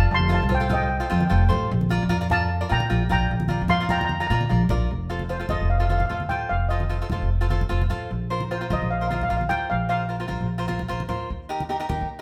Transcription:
Already playing: F4 A4 D5 A5
0.11 F1 A5 C6
0.19 high conga
0.28 F4 A4 C5, high conga
0.32 F5 A5
0.43 C2
0.49 F4 A4 C5, low conga
0.55 G5
0.60 F4 A4 C5
0.69 F4 A4 C5 D#5, low conga
0.74 G5
0.83 G5
0.89 G5
0.98 F4 A4 C5 G5
1.05 G5
1.10 F2 F4 A4 C5 G5
1.20 G5, high conga
1.27 F1 F4 A4 C5 G5
1.33 G5
1.42 G5
1.49 A1 F4 A4 C5, low conga
1.71 A#1
1.81 high conga
1.89 F4 A#4 D5, high conga
2.03 F2
2.09 F4 A#4 D5, low conga
2.21 F4 A#4 D5
2.30 F4 A#4 D5 F5 A5, low conga
2.61 F4 A#4 D5
2.69 A#2 F4 A#4 D5 G5 A#5
2.80 high conga
2.90 A#1 F4 A#4 D5
3.09 A#1 F4 A#4 D5 G5 A#5, low conga
3.31 A#1
3.40 high conga
3.48 F4 A#4 D5, high conga
3.62 F2
3.68 F4 A#4 D5 F5 C6, low conga
3.80 F4 A#4 D5
3.89 F4 A#4 D5 G5 A#5, low conga
3.98 A#5, high conga
4.05 A#5
4.09 A#5, high conga
4.20 F4 A#4 D5 A#5
4.27 A#2 F4 A#4 A#5
4.31 D5 A#5
4.41 high conga
4.49 A#1 F4 A#4 D5
4.69 A#1 F4 A#4 D5, low conga
4.91 F1
5.10 F4 A4 C5
5.19 high conga
5.29 F4 A4 C5
5.40 F4 A4 C5
5.49 F1 F4 A4 C5 D#5, high conga, low conga
5.61 F1
5.70 F5
5.78 F4 A4 C5 F5
5.85 F5
5.89 F4 A4 C5 F5, high conga
5.98 F5, low conga
6.06 F4 F5
6.10 F1 A4 C5
6.14 F5
6.20 high conga
6.29 F4 A4 C5 G5, low conga
6.49 F1 F5
6.69 F4 A4 C5 D#5
6.80 high conga
6.89 F4 A4 C5
7.01 F4 A4 C5
7.10 F1 F4 A4 C5, high conga, low conga
7.22 F1
7.41 F4 A4 C5
7.50 F4 A4 C5, high conga
7.61 low conga
7.69 F1 F4 A4 C5
7.82 high conga
7.90 F4 A4 C5, low conga
8.11 A#1
8.30 F4 A#4 C5
8.40 high conga
8.51 F4 A#4 C5
8.61 F4 A#4 C5
8.70 A#1 F4 A#4 C5 D#5, high conga, low conga
8.82 A#1
8.90 F5
9.00 F4 A#4 C5 F5
9.08 F4 A#4 C5 F5, high conga
9.14 F5
9.21 F5, low conga
9.29 A#1 F4 A#4 C5 F5
9.37 F5
9.41 high conga
9.49 F4 A#4 C5 G5, low conga
9.70 A#1 F5
9.89 F4 A#4 C5 F5
10.09 F4 A#4 C5
10.20 F4 A#4 C5
10.28 A#1 F4 A#4 C5, high conga
10.41 A#1
10.58 F4 A#4 C5
10.68 F4 A#4 C5, high conga
10.79 low conga
10.88 A#1 F4 A#4 C5
11.00 high conga
11.09 F4 A#4 C5, low conga
11.30 D#2
11.49 D#4 G4 A#4
11.60 high conga
11.69 D#4 G4 A#4
11.80 D#4 G4 A#4
11.89 D#2 D#4 G4 A#4, high conga, low conga
12.01 D#2

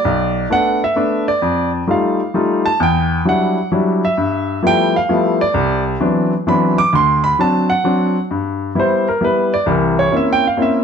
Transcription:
Already playing: D5
0.05 B1
0.50 A3 B3 D4 F#5
0.84 E5
0.96 A3 B3 D4
1.28 D5
1.42 F2
1.87 G3 A3 D#4 F4 F5
2.34 G3 A3 D#4 F4
2.66 A5
2.80 E2 G5
3.25 F#3 G3 D4 E4 F#5
3.72 F#3 G3 D4 E4
4.05 E5
4.17 G2
4.62 F3 G3 A3 B3 E4
4.67 G5
4.96 F5
5.09 F3 G3 A3 B3 E4
5.41 D5
5.54 C2
6.00 E3 F#3 B3 C4 D4
6.47 E3 F#3 B3 C4 D4 B5
6.78 D6
6.93 D2 C6
7.24 B5
7.39 F#3 C4 D4 A5
7.70 F#5
7.84 F#3 C4 D4
8.31 G2
8.75 G3 B3 E4
8.79 C5
9.08 A#4
9.21 G3 B3 E4 B4
9.54 D5
9.66 C2 E3
9.71 A#4
9.99 C#5
10.12 A#3 C4 C#4 E4
10.16 E5
10.33 G5
10.47 F5
10.57 A#3 C4 C#4 E4
10.62 E5

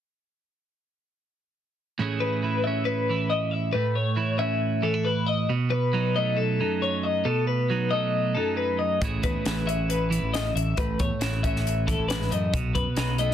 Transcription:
1.99 A2 E3 C#4 E4 G#4
2.20 B4
2.43 E3 E4
2.64 C#4 E5
2.85 B4
3.09 E3 E4
3.30 D#5
3.51 E5
3.73 A2 B4
3.95 C#5
4.16 E3 E4
4.38 C#4 E5
4.82 E3 C#4 A4
4.94 E4
5.05 B4
5.27 D#5
5.49 B2
5.70 B4
5.93 F#3 D#4
6.16 A3 D#5
6.37 A4
6.60 F#2 D#4
6.82 C#5
7.03 D#5
7.25 B2 A4
7.47 B4
7.70 F#3 D#4
7.91 A3 D#5
8.35 F#2 D#4 A4
8.57 B4
8.79 D#5
9.01 A1 A2 E3 C#4 E4 G#4, kick, closed hi-hat
9.23 E2 B4, kick, closed hi-hat
9.45 A1 E3 E4, snare, closed hi-hat
9.66 C#4 E5, closed hi-hat
9.89 B4, closed hi-hat
10.10 E3 E4, closed hi-hat
10.23 A1
10.34 D#5, snare, closed hi-hat
10.56 A1 E5, closed hi-hat
10.77 A1 A2 B4, kick, closed hi-hat
10.99 E2 C#5, kick, closed hi-hat
11.21 A1 E3 E4, snare, closed hi-hat
11.43 C#4 E5, kick, closed hi-hat
11.56 snare
11.67 closed hi-hat
11.87 E3 E4 A4, kick, closed hi-hat
11.98 A1
12.08 G#2 B4, snare, closed hi-hat
12.22 snare
12.31 F#2 A2 D#5, closed hi-hat
12.54 B1 B2, kick, closed hi-hat
12.75 F#2 B4, kick, closed hi-hat
12.96 B1 F#3 D#4, snare, closed hi-hat
13.18 A3 D#5, closed hi-hat

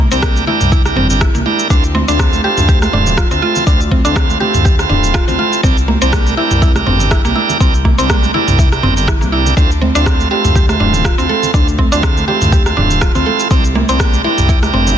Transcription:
0.00 A#3
0.12 C2 C4 D4 E4 G4 A#4, shaker
0.23 A#3, kick, cross-stick, shaker
0.36 high conga, shaker
0.47 D4 E4 G4 A#4, high conga, low conga
0.61 C2, mid tom, shaker
0.72 E4, kick, shaker
0.86 D4 E4 G4 A#4, cross-stick, shaker
0.96 G1 C4, mid tom, low conga
1.10 D4 E4 G4 A#4, shaker
1.21 E4, kick, cross-stick, shaker
1.35 C2 A#3, low conga, shaker
1.46 D4 E4 G4 A#4, high conga
1.59 shaker
1.70 D2 C4 D4 E4 F4 A4, kick, shaker
1.84 shaker
1.95 C4, high conga
2.08 D2 C4 D4 E4 F4 A4, shaker
2.19 C4, kick, cross-stick, shaker
2.33 high conga, shaker
2.44 C4 E4 F4 G4 A4, high conga
2.57 D2, mid tom, shaker
2.69 G4, kick, shaker
2.82 C4 E4 F4 A4, cross-stick, high conga, shaker
2.93 D1 D4, mid tom, high conga, low conga
3.07 low conga, shaker
3.18 F4, kick, cross-stick, shaker
3.31 D2 C4 E4 F4 A4, shaker
3.42 F4, high conga
3.56 low conga, shaker
3.67 D2 C4 D4 E4 F4 A4, kick, shaker
3.81 shaker
3.91 C4, kick, high conga
4.05 D2 C4 D4 E4 F4 A4, shaker
4.16 C4, kick, cross-stick, shaker
4.30 high conga, shaker
4.40 C4 E4 F4 G4 A4, high conga, low conga
4.54 D2, mid tom, shaker
4.65 G4, kick, shaker
4.79 C4 E4 F4 A4, cross-stick, shaker
4.89 D1 D4, mid tom, low conga
5.04 shaker
5.14 F4, kick, cross-stick, shaker
5.28 D2 C4 E4 F4 A4, low conga, shaker
5.39 F4, high conga
5.53 shaker
5.63 C2 C4 D4 E4 G4 A#4, kick, shaker
5.78 shaker
5.88 A#3, high conga
6.02 C2 C4 D4 E4 G4 A#4, shaker
6.13 A#3, kick, cross-stick, shaker
6.27 high conga, shaker
6.37 D4 E4 G4 A#4, high conga
6.51 C2, mid tom, shaker
6.62 E4, kick, shaker
6.76 D4 E4 G4 A#4, cross-stick, high conga, shaker
6.86 G1 C4, mid tom, high conga, low conga
7.00 low conga, shaker
7.11 E4, kick, cross-stick, shaker
7.25 C2 A#3 D4 E4 G4 A#4, shaker
7.36 E4, high conga
7.50 low conga, shaker
7.60 C2 C4 D4 E4 G4 A#4, kick, shaker
7.74 shaker
7.85 A#3, kick, high conga
7.98 C2 C4 D4 E4 G4 A#4, shaker
8.10 A#3, kick, cross-stick, shaker
8.24 high conga, shaker
8.34 D4 E4 G4 A#4, high conga, low conga
8.48 C2, mid tom, shaker
8.59 E4, kick, shaker
8.72 D4 E4 G4 A#4, cross-stick, shaker
8.83 G1 C4, mid tom, low conga
8.97 D4 E4 G4 A#4, shaker
9.08 E4, kick, cross-stick, shaker
9.21 C2 A#3, low conga, shaker
9.32 D4 E4 G4 A#4
9.46 low conga, shaker
9.57 D2 C4 D4 E4 F4 A4, kick, shaker
9.71 shaker
9.81 C4, high conga
9.95 D2 C4 D4 E4 F4 A4, shaker
10.06 C4, kick, cross-stick, shaker
10.20 high conga, shaker
10.30 C4 E4 F4 G4 A4, high conga
10.45 D2, mid tom, shaker
10.56 G4, kick, shaker
10.69 C4 E4 F4 A4, cross-stick, high conga, shaker
10.80 D1 D4, mid tom, high conga, low conga
10.93 low conga, shaker
11.05 F4, kick, cross-stick, shaker
11.18 D2 C4 E4 F4 A4, shaker
11.29 A4, high conga
11.43 low conga, shaker
11.54 D2 C4 D4 E4 F4 A4, kick, shaker
11.68 shaker
11.78 C4, kick, high conga
11.92 D2 C4 D4 E4 F4 A4, shaker
12.03 C4, kick, cross-stick, shaker
12.17 high conga, shaker
12.28 C4 E4 F4 G4 A4, high conga, low conga
12.42 D2, mid tom, shaker
12.52 G4, kick, shaker
12.66 C4 E4 F4 A4, cross-stick, shaker
12.77 D1 D4, mid tom, low conga
12.91 shaker
13.02 F4, kick, cross-stick, shaker
13.15 D2 C4 E4 F4 A4, low conga, shaker
13.26 A4, high conga
13.40 shaker
13.51 C2 C4 D4 E4 G4 A#4, kick, shaker
13.65 shaker
13.75 A#3, high conga
13.89 C2 C4 D4 E4 G4 A#4, shaker
14.00 A#3, kick, cross-stick, shaker
14.13 high conga, shaker
14.24 D4 E4 G4 A#4, high conga
14.38 C2, mid tom, shaker
14.49 E4, kick, shaker
14.63 D4 E4 G4 A#4, cross-stick, high conga, shaker
14.73 G1 C4, mid tom, high conga, low conga
14.87 low conga, shaker

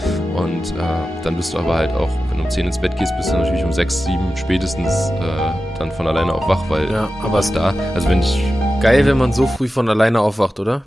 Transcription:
Already playing: G#4
0.02 E2 D#3 F#3 G#3 A#3 F#4 G#4 D#5
0.08 D#3
0.83 F#5
1.63 B1 G#4 E5
2.45 D#5
2.99 F#5
3.23 G3 A#3 A#4 E5
3.28 C2 E3 C#4 A#4
3.34 E4
4.06 G5
4.84 A#3 A#4 E5
4.88 G1 C4
5.39 G5
6.17 E1 C6
6.42 D#5 A#5
6.46 F1 G#3 D#4 A#4 G5
7.23 G#3 A#3 D#4 G5
7.79 D#5
8.04 C2 A#3 C4 F4 G#4 F5
8.61 G5
9.42 F5

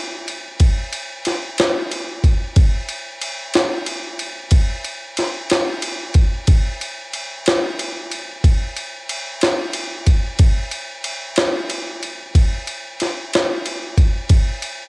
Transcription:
0.28 ride
0.60 kick, ride
0.93 ride
1.25 snare, ride
1.58 snare, ride
1.91 ride
2.24 kick, ride
2.56 kick, ride
2.89 ride
3.21 ride
3.54 snare, ride
3.86 ride
4.19 ride
4.51 kick, ride
4.84 ride
5.17 snare, ride
5.50 snare, ride
5.82 ride
6.14 kick, ride
6.47 kick, ride
6.81 ride
7.13 ride
7.46 snare, ride
7.79 ride
8.11 ride
8.44 kick, ride
8.77 ride
9.09 ride
9.41 snare, ride
9.73 ride
10.06 kick, ride
10.39 kick, ride
10.71 ride
11.04 ride
11.36 snare, ride
11.70 ride
12.03 ride
12.35 kick, ride
12.67 ride
13.00 snare, ride
13.33 snare, ride
13.66 ride
13.98 kick, ride
14.29 kick, ride
14.62 ride

